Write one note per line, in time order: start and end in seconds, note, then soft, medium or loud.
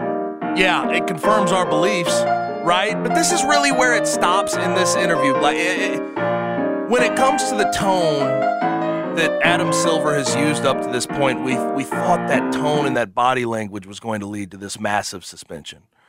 0.01 0.23 G3 soft
0.01 0.24 A#3 soft
0.01 0.24 D#4 soft
0.42 0.77 D#2 medium
0.42 0.77 D#3 medium
0.83 1.06 G3 soft
0.83 1.06 A#3 soft
0.83 1.06 D#4 soft
1.23 1.59 A#1 medium
1.23 1.59 A#2 medium
1.23 1.44 C5 medium
1.45 1.66 A#4 medium
1.65 1.88 G3 soft
1.65 1.88 A#3 soft
1.65 1.88 D#4 soft
1.65 2.04 C5 medium
2.06 2.42 A#1 medium
2.06 2.41 A#2 medium
2.06 2.27 D5 medium
2.26 2.66 F5 medium
2.47 2.70 G#3 soft
2.47 2.70 A#3 soft
2.47 2.71 D4 soft
2.67 3.07 D#5 medium
2.89 3.24 F1 medium
2.89 3.24 F2 medium
3.10 3.30 F5 medium
3.30 3.53 G#3 soft
3.30 3.53 A#3 soft
3.30 3.53 D4 soft
3.30 3.50 G5 medium
3.51 3.71 F5 medium
3.71 4.06 D#2 medium
3.71 4.06 D#3 medium
3.71 3.91 D#5 medium
3.92 4.25 D5 medium
4.13 4.35 G3 soft
4.13 4.35 A#3 medium
4.13 4.36 D#4 soft
4.32 4.65 D#5 medium
4.52 4.88 A#1 medium
4.52 4.87 A#2 medium
4.75 4.94 C5 medium
4.93 5.16 G3 soft
4.93 5.17 A#3 soft
4.93 5.17 D#4 soft
4.93 5.14 D5 medium
5.15 5.35 C5 medium
5.34 5.69 D#2 medium
5.34 5.69 D#3 medium
5.34 6.94 A#4 medium
5.76 5.98 G3 soft
5.76 5.98 C#4 soft
5.76 5.99 D#4 medium
6.16 6.51 A#1 medium
6.16 6.51 A#2 medium
6.57 6.79 G3 soft
6.57 6.80 C#4 soft
6.57 6.80 D#4 medium
6.98 7.33 G#1 medium
6.98 7.33 G#2 medium
6.98 7.19 D#5 loud
7.19 7.57 G5 loud
7.39 7.61 G#3 medium
7.39 7.62 C4 soft
7.39 7.62 D#4 medium
7.59 7.92 F5 medium
7.80 8.15 D#2 medium
7.80 8.15 D#3 medium
8.01 8.21 D#5 medium
8.21 8.43 G#3 soft
8.21 8.44 C4 soft
8.21 8.44 D#4 medium
8.21 8.41 E5 medium
8.42 8.62 F5 medium
8.61 8.96 A1 medium
8.61 8.96 A2 medium
8.61 8.82 F#5 medium
8.81 9.15 D#5 loud
9.03 9.25 F#3 medium
9.03 9.26 C4 medium
9.03 9.26 D#4 medium
9.23 9.56 D5 medium
9.44 9.79 A1 medium
9.44 9.79 A2 medium
9.65 9.85 C5 medium
9.84 10.07 F#3 soft
9.84 10.08 C4 soft
9.84 10.08 D#4 soft
9.84 10.05 D5 medium
10.06 10.27 D#5 medium
10.26 10.61 A#1 medium
10.26 10.61 A#2 medium
10.26 12.57 A#4 medium
10.68 10.91 G3 soft
10.68 10.91 A#3 soft
10.68 10.91 D#4 soft
11.09 11.44 D#2 medium
11.09 11.44 D#3 medium
11.51 11.73 G3 soft
11.51 11.73 A#3 soft
11.51 11.74 D#4 soft
11.91 12.27 A#1 medium
11.91 12.27 A#2 medium
12.33 12.64 C2 medium
12.33 12.64 C3 medium
12.74 12.96 D#2 medium
12.74 12.96 D#3 medium